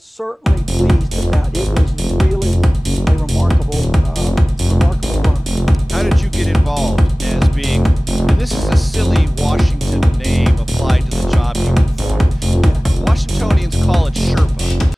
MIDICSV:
0, 0, Header, 1, 3, 480
1, 0, Start_track
1, 0, Tempo, 434783
1, 510, Time_signature, 4, 2, 24, 8
1, 16495, End_track
2, 0, Start_track
2, 0, Title_t, "Detuned saw bass"
2, 0, Program_c, 0, 39
2, 749, Note_on_c, 0, 29, 93
2, 851, Note_off_c, 0, 29, 0
2, 872, Note_on_c, 0, 29, 82
2, 969, Note_off_c, 0, 29, 0
2, 1229, Note_on_c, 0, 29, 93
2, 1331, Note_off_c, 0, 29, 0
2, 1352, Note_on_c, 0, 29, 81
2, 1449, Note_off_c, 0, 29, 0
2, 1709, Note_on_c, 0, 32, 95
2, 1811, Note_off_c, 0, 32, 0
2, 1832, Note_on_c, 0, 32, 83
2, 1929, Note_off_c, 0, 32, 0
2, 2190, Note_on_c, 0, 29, 95
2, 2291, Note_off_c, 0, 29, 0
2, 2312, Note_on_c, 0, 29, 80
2, 2409, Note_off_c, 0, 29, 0
2, 2669, Note_on_c, 0, 29, 94
2, 2771, Note_off_c, 0, 29, 0
2, 2792, Note_on_c, 0, 29, 80
2, 2889, Note_off_c, 0, 29, 0
2, 3150, Note_on_c, 0, 30, 93
2, 3251, Note_off_c, 0, 30, 0
2, 3272, Note_on_c, 0, 30, 83
2, 3369, Note_off_c, 0, 30, 0
2, 3629, Note_on_c, 0, 29, 95
2, 3731, Note_off_c, 0, 29, 0
2, 3752, Note_on_c, 0, 29, 81
2, 3849, Note_off_c, 0, 29, 0
2, 4110, Note_on_c, 0, 27, 94
2, 4211, Note_off_c, 0, 27, 0
2, 4233, Note_on_c, 0, 27, 83
2, 4329, Note_off_c, 0, 27, 0
2, 4590, Note_on_c, 0, 29, 93
2, 4691, Note_off_c, 0, 29, 0
2, 4712, Note_on_c, 0, 29, 80
2, 4809, Note_off_c, 0, 29, 0
2, 5069, Note_on_c, 0, 29, 92
2, 5171, Note_off_c, 0, 29, 0
2, 5192, Note_on_c, 0, 29, 81
2, 5289, Note_off_c, 0, 29, 0
2, 5549, Note_on_c, 0, 32, 95
2, 5651, Note_off_c, 0, 32, 0
2, 5672, Note_on_c, 0, 32, 82
2, 5769, Note_off_c, 0, 32, 0
2, 6029, Note_on_c, 0, 29, 93
2, 6131, Note_off_c, 0, 29, 0
2, 6152, Note_on_c, 0, 29, 80
2, 6249, Note_off_c, 0, 29, 0
2, 6509, Note_on_c, 0, 29, 92
2, 6611, Note_off_c, 0, 29, 0
2, 6632, Note_on_c, 0, 29, 82
2, 6729, Note_off_c, 0, 29, 0
2, 6989, Note_on_c, 0, 30, 95
2, 7091, Note_off_c, 0, 30, 0
2, 7112, Note_on_c, 0, 30, 81
2, 7209, Note_off_c, 0, 30, 0
2, 7469, Note_on_c, 0, 29, 94
2, 7571, Note_off_c, 0, 29, 0
2, 7592, Note_on_c, 0, 29, 83
2, 7689, Note_off_c, 0, 29, 0
2, 7949, Note_on_c, 0, 29, 92
2, 8051, Note_off_c, 0, 29, 0
2, 8072, Note_on_c, 0, 29, 81
2, 8169, Note_off_c, 0, 29, 0
2, 8429, Note_on_c, 0, 29, 93
2, 8531, Note_off_c, 0, 29, 0
2, 8552, Note_on_c, 0, 29, 82
2, 8649, Note_off_c, 0, 29, 0
2, 8909, Note_on_c, 0, 29, 92
2, 9011, Note_off_c, 0, 29, 0
2, 9033, Note_on_c, 0, 29, 79
2, 9129, Note_off_c, 0, 29, 0
2, 9390, Note_on_c, 0, 32, 96
2, 9491, Note_off_c, 0, 32, 0
2, 9513, Note_on_c, 0, 32, 80
2, 9609, Note_off_c, 0, 32, 0
2, 9870, Note_on_c, 0, 29, 93
2, 9971, Note_off_c, 0, 29, 0
2, 9992, Note_on_c, 0, 29, 81
2, 10089, Note_off_c, 0, 29, 0
2, 10349, Note_on_c, 0, 29, 92
2, 10451, Note_off_c, 0, 29, 0
2, 10472, Note_on_c, 0, 29, 82
2, 10569, Note_off_c, 0, 29, 0
2, 10829, Note_on_c, 0, 30, 96
2, 10931, Note_off_c, 0, 30, 0
2, 10953, Note_on_c, 0, 30, 83
2, 11049, Note_off_c, 0, 30, 0
2, 11309, Note_on_c, 0, 29, 95
2, 11411, Note_off_c, 0, 29, 0
2, 11432, Note_on_c, 0, 29, 83
2, 11529, Note_off_c, 0, 29, 0
2, 11790, Note_on_c, 0, 27, 97
2, 11891, Note_off_c, 0, 27, 0
2, 11912, Note_on_c, 0, 27, 80
2, 12009, Note_off_c, 0, 27, 0
2, 12269, Note_on_c, 0, 29, 95
2, 12371, Note_off_c, 0, 29, 0
2, 12392, Note_on_c, 0, 29, 85
2, 12489, Note_off_c, 0, 29, 0
2, 12750, Note_on_c, 0, 29, 95
2, 12851, Note_off_c, 0, 29, 0
2, 12873, Note_on_c, 0, 29, 81
2, 12969, Note_off_c, 0, 29, 0
2, 13230, Note_on_c, 0, 32, 96
2, 13331, Note_off_c, 0, 32, 0
2, 13353, Note_on_c, 0, 32, 85
2, 13449, Note_off_c, 0, 32, 0
2, 13710, Note_on_c, 0, 29, 93
2, 13811, Note_off_c, 0, 29, 0
2, 13833, Note_on_c, 0, 29, 81
2, 13929, Note_off_c, 0, 29, 0
2, 14189, Note_on_c, 0, 29, 94
2, 14291, Note_off_c, 0, 29, 0
2, 14313, Note_on_c, 0, 29, 83
2, 14409, Note_off_c, 0, 29, 0
2, 14670, Note_on_c, 0, 30, 96
2, 14771, Note_off_c, 0, 30, 0
2, 14793, Note_on_c, 0, 30, 81
2, 14889, Note_off_c, 0, 30, 0
2, 15149, Note_on_c, 0, 29, 95
2, 15251, Note_off_c, 0, 29, 0
2, 15273, Note_on_c, 0, 29, 82
2, 15369, Note_off_c, 0, 29, 0
2, 15629, Note_on_c, 0, 29, 92
2, 15731, Note_off_c, 0, 29, 0
2, 15752, Note_on_c, 0, 29, 81
2, 15849, Note_off_c, 0, 29, 0
2, 16110, Note_on_c, 0, 29, 95
2, 16211, Note_off_c, 0, 29, 0
2, 16233, Note_on_c, 0, 29, 83
2, 16329, Note_off_c, 0, 29, 0
2, 16495, End_track
3, 0, Start_track
3, 0, Title_t, "Drums"
3, 509, Note_on_c, 9, 36, 116
3, 509, Note_on_c, 9, 42, 95
3, 620, Note_off_c, 9, 36, 0
3, 620, Note_off_c, 9, 42, 0
3, 632, Note_on_c, 9, 42, 55
3, 743, Note_off_c, 9, 42, 0
3, 749, Note_on_c, 9, 46, 100
3, 860, Note_off_c, 9, 46, 0
3, 872, Note_on_c, 9, 42, 55
3, 983, Note_off_c, 9, 42, 0
3, 989, Note_on_c, 9, 36, 114
3, 990, Note_on_c, 9, 42, 92
3, 1100, Note_off_c, 9, 36, 0
3, 1100, Note_off_c, 9, 42, 0
3, 1113, Note_on_c, 9, 42, 53
3, 1223, Note_off_c, 9, 42, 0
3, 1230, Note_on_c, 9, 46, 102
3, 1340, Note_off_c, 9, 46, 0
3, 1353, Note_on_c, 9, 42, 54
3, 1463, Note_off_c, 9, 42, 0
3, 1469, Note_on_c, 9, 36, 117
3, 1470, Note_on_c, 9, 42, 91
3, 1580, Note_off_c, 9, 36, 0
3, 1580, Note_off_c, 9, 42, 0
3, 1593, Note_on_c, 9, 42, 52
3, 1703, Note_off_c, 9, 42, 0
3, 1709, Note_on_c, 9, 46, 103
3, 1820, Note_off_c, 9, 46, 0
3, 1832, Note_on_c, 9, 42, 52
3, 1943, Note_off_c, 9, 42, 0
3, 1949, Note_on_c, 9, 36, 112
3, 1949, Note_on_c, 9, 42, 92
3, 2059, Note_off_c, 9, 42, 0
3, 2060, Note_off_c, 9, 36, 0
3, 2072, Note_on_c, 9, 42, 54
3, 2183, Note_off_c, 9, 42, 0
3, 2189, Note_on_c, 9, 46, 102
3, 2300, Note_off_c, 9, 46, 0
3, 2312, Note_on_c, 9, 42, 52
3, 2422, Note_off_c, 9, 42, 0
3, 2429, Note_on_c, 9, 36, 121
3, 2429, Note_on_c, 9, 42, 94
3, 2539, Note_off_c, 9, 42, 0
3, 2540, Note_off_c, 9, 36, 0
3, 2552, Note_on_c, 9, 42, 54
3, 2662, Note_off_c, 9, 42, 0
3, 2669, Note_on_c, 9, 46, 105
3, 2779, Note_off_c, 9, 46, 0
3, 2792, Note_on_c, 9, 42, 53
3, 2902, Note_off_c, 9, 42, 0
3, 2909, Note_on_c, 9, 36, 117
3, 2909, Note_on_c, 9, 42, 94
3, 3019, Note_off_c, 9, 42, 0
3, 3020, Note_off_c, 9, 36, 0
3, 3032, Note_on_c, 9, 42, 54
3, 3142, Note_off_c, 9, 42, 0
3, 3149, Note_on_c, 9, 46, 108
3, 3259, Note_off_c, 9, 46, 0
3, 3272, Note_on_c, 9, 42, 55
3, 3383, Note_off_c, 9, 42, 0
3, 3389, Note_on_c, 9, 36, 121
3, 3389, Note_on_c, 9, 42, 89
3, 3499, Note_off_c, 9, 42, 0
3, 3500, Note_off_c, 9, 36, 0
3, 3512, Note_on_c, 9, 42, 55
3, 3622, Note_off_c, 9, 42, 0
3, 3629, Note_on_c, 9, 46, 105
3, 3739, Note_off_c, 9, 46, 0
3, 3752, Note_on_c, 9, 42, 52
3, 3863, Note_off_c, 9, 42, 0
3, 3869, Note_on_c, 9, 36, 115
3, 3869, Note_on_c, 9, 42, 90
3, 3979, Note_off_c, 9, 42, 0
3, 3980, Note_off_c, 9, 36, 0
3, 3992, Note_on_c, 9, 42, 53
3, 4103, Note_off_c, 9, 42, 0
3, 4109, Note_on_c, 9, 46, 106
3, 4219, Note_off_c, 9, 46, 0
3, 4232, Note_on_c, 9, 42, 54
3, 4343, Note_off_c, 9, 42, 0
3, 4349, Note_on_c, 9, 42, 92
3, 4350, Note_on_c, 9, 36, 123
3, 4459, Note_off_c, 9, 42, 0
3, 4460, Note_off_c, 9, 36, 0
3, 4472, Note_on_c, 9, 42, 55
3, 4583, Note_off_c, 9, 42, 0
3, 4589, Note_on_c, 9, 46, 109
3, 4700, Note_off_c, 9, 46, 0
3, 4712, Note_on_c, 9, 42, 53
3, 4823, Note_off_c, 9, 42, 0
3, 4829, Note_on_c, 9, 42, 91
3, 4830, Note_on_c, 9, 36, 116
3, 4940, Note_off_c, 9, 36, 0
3, 4940, Note_off_c, 9, 42, 0
3, 4952, Note_on_c, 9, 42, 52
3, 5062, Note_off_c, 9, 42, 0
3, 5069, Note_on_c, 9, 46, 109
3, 5180, Note_off_c, 9, 46, 0
3, 5192, Note_on_c, 9, 42, 55
3, 5303, Note_off_c, 9, 42, 0
3, 5309, Note_on_c, 9, 42, 90
3, 5310, Note_on_c, 9, 36, 123
3, 5420, Note_off_c, 9, 36, 0
3, 5420, Note_off_c, 9, 42, 0
3, 5433, Note_on_c, 9, 42, 54
3, 5543, Note_off_c, 9, 42, 0
3, 5550, Note_on_c, 9, 46, 109
3, 5660, Note_off_c, 9, 46, 0
3, 5673, Note_on_c, 9, 42, 52
3, 5783, Note_off_c, 9, 42, 0
3, 5789, Note_on_c, 9, 36, 118
3, 5789, Note_on_c, 9, 42, 91
3, 5900, Note_off_c, 9, 36, 0
3, 5900, Note_off_c, 9, 42, 0
3, 5912, Note_on_c, 9, 42, 55
3, 6023, Note_off_c, 9, 42, 0
3, 6029, Note_on_c, 9, 46, 107
3, 6140, Note_off_c, 9, 46, 0
3, 6152, Note_on_c, 9, 42, 51
3, 6263, Note_off_c, 9, 42, 0
3, 6269, Note_on_c, 9, 36, 121
3, 6269, Note_on_c, 9, 42, 91
3, 6380, Note_off_c, 9, 36, 0
3, 6380, Note_off_c, 9, 42, 0
3, 6393, Note_on_c, 9, 42, 53
3, 6503, Note_off_c, 9, 42, 0
3, 6510, Note_on_c, 9, 46, 104
3, 6620, Note_off_c, 9, 46, 0
3, 6633, Note_on_c, 9, 42, 49
3, 6743, Note_off_c, 9, 42, 0
3, 6749, Note_on_c, 9, 36, 120
3, 6750, Note_on_c, 9, 42, 87
3, 6860, Note_off_c, 9, 36, 0
3, 6860, Note_off_c, 9, 42, 0
3, 6873, Note_on_c, 9, 42, 51
3, 6983, Note_off_c, 9, 42, 0
3, 6990, Note_on_c, 9, 46, 108
3, 7100, Note_off_c, 9, 46, 0
3, 7113, Note_on_c, 9, 42, 52
3, 7224, Note_off_c, 9, 42, 0
3, 7229, Note_on_c, 9, 36, 119
3, 7230, Note_on_c, 9, 42, 87
3, 7340, Note_off_c, 9, 36, 0
3, 7340, Note_off_c, 9, 42, 0
3, 7353, Note_on_c, 9, 42, 51
3, 7463, Note_off_c, 9, 42, 0
3, 7470, Note_on_c, 9, 46, 108
3, 7580, Note_off_c, 9, 46, 0
3, 7593, Note_on_c, 9, 42, 50
3, 7703, Note_off_c, 9, 42, 0
3, 7709, Note_on_c, 9, 36, 117
3, 7709, Note_on_c, 9, 42, 85
3, 7820, Note_off_c, 9, 36, 0
3, 7820, Note_off_c, 9, 42, 0
3, 7832, Note_on_c, 9, 42, 51
3, 7942, Note_off_c, 9, 42, 0
3, 7949, Note_on_c, 9, 46, 107
3, 8060, Note_off_c, 9, 46, 0
3, 8072, Note_on_c, 9, 42, 49
3, 8183, Note_off_c, 9, 42, 0
3, 8189, Note_on_c, 9, 36, 119
3, 8190, Note_on_c, 9, 42, 88
3, 8300, Note_off_c, 9, 36, 0
3, 8300, Note_off_c, 9, 42, 0
3, 8313, Note_on_c, 9, 42, 50
3, 8423, Note_off_c, 9, 42, 0
3, 8429, Note_on_c, 9, 46, 104
3, 8540, Note_off_c, 9, 46, 0
3, 8552, Note_on_c, 9, 42, 50
3, 8663, Note_off_c, 9, 42, 0
3, 8669, Note_on_c, 9, 36, 112
3, 8669, Note_on_c, 9, 42, 85
3, 8780, Note_off_c, 9, 36, 0
3, 8780, Note_off_c, 9, 42, 0
3, 8792, Note_on_c, 9, 42, 50
3, 8903, Note_off_c, 9, 42, 0
3, 8909, Note_on_c, 9, 46, 106
3, 9020, Note_off_c, 9, 46, 0
3, 9032, Note_on_c, 9, 42, 52
3, 9143, Note_off_c, 9, 42, 0
3, 9149, Note_on_c, 9, 36, 114
3, 9150, Note_on_c, 9, 42, 86
3, 9260, Note_off_c, 9, 36, 0
3, 9260, Note_off_c, 9, 42, 0
3, 9272, Note_on_c, 9, 42, 50
3, 9383, Note_off_c, 9, 42, 0
3, 9390, Note_on_c, 9, 46, 104
3, 9500, Note_off_c, 9, 46, 0
3, 9513, Note_on_c, 9, 42, 48
3, 9623, Note_off_c, 9, 42, 0
3, 9629, Note_on_c, 9, 36, 114
3, 9630, Note_on_c, 9, 42, 85
3, 9740, Note_off_c, 9, 36, 0
3, 9740, Note_off_c, 9, 42, 0
3, 9753, Note_on_c, 9, 42, 51
3, 9863, Note_off_c, 9, 42, 0
3, 9870, Note_on_c, 9, 46, 106
3, 9980, Note_off_c, 9, 46, 0
3, 9993, Note_on_c, 9, 42, 50
3, 10103, Note_off_c, 9, 42, 0
3, 10109, Note_on_c, 9, 36, 113
3, 10110, Note_on_c, 9, 42, 88
3, 10220, Note_off_c, 9, 36, 0
3, 10220, Note_off_c, 9, 42, 0
3, 10233, Note_on_c, 9, 42, 52
3, 10343, Note_off_c, 9, 42, 0
3, 10350, Note_on_c, 9, 46, 100
3, 10460, Note_off_c, 9, 46, 0
3, 10473, Note_on_c, 9, 42, 48
3, 10583, Note_off_c, 9, 42, 0
3, 10590, Note_on_c, 9, 36, 112
3, 10590, Note_on_c, 9, 42, 85
3, 10700, Note_off_c, 9, 36, 0
3, 10700, Note_off_c, 9, 42, 0
3, 10713, Note_on_c, 9, 42, 50
3, 10823, Note_off_c, 9, 42, 0
3, 10830, Note_on_c, 9, 46, 102
3, 10940, Note_off_c, 9, 46, 0
3, 10953, Note_on_c, 9, 42, 50
3, 11063, Note_off_c, 9, 42, 0
3, 11070, Note_on_c, 9, 36, 111
3, 11070, Note_on_c, 9, 42, 83
3, 11180, Note_off_c, 9, 36, 0
3, 11180, Note_off_c, 9, 42, 0
3, 11193, Note_on_c, 9, 42, 49
3, 11303, Note_off_c, 9, 42, 0
3, 11310, Note_on_c, 9, 46, 100
3, 11420, Note_off_c, 9, 46, 0
3, 11433, Note_on_c, 9, 42, 49
3, 11543, Note_off_c, 9, 42, 0
3, 11550, Note_on_c, 9, 36, 110
3, 11550, Note_on_c, 9, 42, 85
3, 11660, Note_off_c, 9, 36, 0
3, 11660, Note_off_c, 9, 42, 0
3, 11673, Note_on_c, 9, 42, 51
3, 11783, Note_off_c, 9, 42, 0
3, 11790, Note_on_c, 9, 46, 99
3, 11900, Note_off_c, 9, 46, 0
3, 11913, Note_on_c, 9, 42, 51
3, 12023, Note_off_c, 9, 42, 0
3, 12030, Note_on_c, 9, 36, 111
3, 12030, Note_on_c, 9, 42, 89
3, 12140, Note_off_c, 9, 36, 0
3, 12140, Note_off_c, 9, 42, 0
3, 12153, Note_on_c, 9, 42, 52
3, 12263, Note_off_c, 9, 42, 0
3, 12270, Note_on_c, 9, 46, 99
3, 12380, Note_off_c, 9, 46, 0
3, 12392, Note_on_c, 9, 42, 50
3, 12503, Note_off_c, 9, 42, 0
3, 12510, Note_on_c, 9, 36, 111
3, 12510, Note_on_c, 9, 42, 88
3, 12620, Note_off_c, 9, 36, 0
3, 12620, Note_off_c, 9, 42, 0
3, 12633, Note_on_c, 9, 42, 51
3, 12743, Note_off_c, 9, 42, 0
3, 12749, Note_on_c, 9, 46, 98
3, 12860, Note_off_c, 9, 46, 0
3, 12872, Note_on_c, 9, 42, 51
3, 12983, Note_off_c, 9, 42, 0
3, 12989, Note_on_c, 9, 42, 86
3, 12990, Note_on_c, 9, 36, 113
3, 13100, Note_off_c, 9, 36, 0
3, 13100, Note_off_c, 9, 42, 0
3, 13113, Note_on_c, 9, 42, 50
3, 13223, Note_off_c, 9, 42, 0
3, 13229, Note_on_c, 9, 46, 96
3, 13340, Note_off_c, 9, 46, 0
3, 13353, Note_on_c, 9, 42, 50
3, 13463, Note_off_c, 9, 42, 0
3, 13469, Note_on_c, 9, 42, 88
3, 13470, Note_on_c, 9, 36, 108
3, 13580, Note_off_c, 9, 36, 0
3, 13580, Note_off_c, 9, 42, 0
3, 13593, Note_on_c, 9, 42, 52
3, 13703, Note_off_c, 9, 42, 0
3, 13710, Note_on_c, 9, 46, 100
3, 13820, Note_off_c, 9, 46, 0
3, 13833, Note_on_c, 9, 42, 51
3, 13943, Note_off_c, 9, 42, 0
3, 13949, Note_on_c, 9, 42, 93
3, 13950, Note_on_c, 9, 36, 113
3, 14060, Note_off_c, 9, 36, 0
3, 14060, Note_off_c, 9, 42, 0
3, 14072, Note_on_c, 9, 42, 54
3, 14183, Note_off_c, 9, 42, 0
3, 14189, Note_on_c, 9, 36, 56
3, 14190, Note_on_c, 9, 46, 103
3, 14300, Note_off_c, 9, 36, 0
3, 14300, Note_off_c, 9, 46, 0
3, 14313, Note_on_c, 9, 42, 53
3, 14423, Note_off_c, 9, 42, 0
3, 14430, Note_on_c, 9, 36, 110
3, 14430, Note_on_c, 9, 42, 92
3, 14540, Note_off_c, 9, 36, 0
3, 14540, Note_off_c, 9, 42, 0
3, 14553, Note_on_c, 9, 42, 53
3, 14663, Note_off_c, 9, 42, 0
3, 14670, Note_on_c, 9, 46, 101
3, 14780, Note_off_c, 9, 46, 0
3, 14793, Note_on_c, 9, 42, 54
3, 14903, Note_off_c, 9, 42, 0
3, 14910, Note_on_c, 9, 36, 112
3, 14910, Note_on_c, 9, 42, 90
3, 15020, Note_off_c, 9, 36, 0
3, 15020, Note_off_c, 9, 42, 0
3, 15033, Note_on_c, 9, 42, 53
3, 15143, Note_off_c, 9, 42, 0
3, 15150, Note_on_c, 9, 46, 96
3, 15260, Note_off_c, 9, 46, 0
3, 15273, Note_on_c, 9, 42, 51
3, 15383, Note_off_c, 9, 42, 0
3, 15390, Note_on_c, 9, 36, 111
3, 15390, Note_on_c, 9, 42, 90
3, 15500, Note_off_c, 9, 36, 0
3, 15500, Note_off_c, 9, 42, 0
3, 15513, Note_on_c, 9, 42, 54
3, 15624, Note_off_c, 9, 42, 0
3, 15630, Note_on_c, 9, 46, 98
3, 15741, Note_off_c, 9, 46, 0
3, 15753, Note_on_c, 9, 42, 52
3, 15864, Note_off_c, 9, 42, 0
3, 15867, Note_on_c, 9, 42, 87
3, 15869, Note_on_c, 9, 36, 120
3, 15870, Note_off_c, 9, 42, 0
3, 15870, Note_on_c, 9, 42, 97
3, 15980, Note_off_c, 9, 36, 0
3, 15980, Note_off_c, 9, 42, 0
3, 15993, Note_on_c, 9, 42, 55
3, 16103, Note_off_c, 9, 42, 0
3, 16110, Note_on_c, 9, 46, 102
3, 16111, Note_off_c, 9, 46, 0
3, 16111, Note_on_c, 9, 46, 82
3, 16221, Note_off_c, 9, 46, 0
3, 16233, Note_on_c, 9, 42, 53
3, 16242, Note_off_c, 9, 42, 0
3, 16242, Note_on_c, 9, 42, 47
3, 16342, Note_off_c, 9, 42, 0
3, 16342, Note_on_c, 9, 42, 95
3, 16347, Note_on_c, 9, 38, 111
3, 16350, Note_off_c, 9, 42, 0
3, 16350, Note_on_c, 9, 36, 118
3, 16350, Note_on_c, 9, 42, 93
3, 16457, Note_off_c, 9, 38, 0
3, 16460, Note_off_c, 9, 36, 0
3, 16460, Note_off_c, 9, 42, 0
3, 16495, End_track
0, 0, End_of_file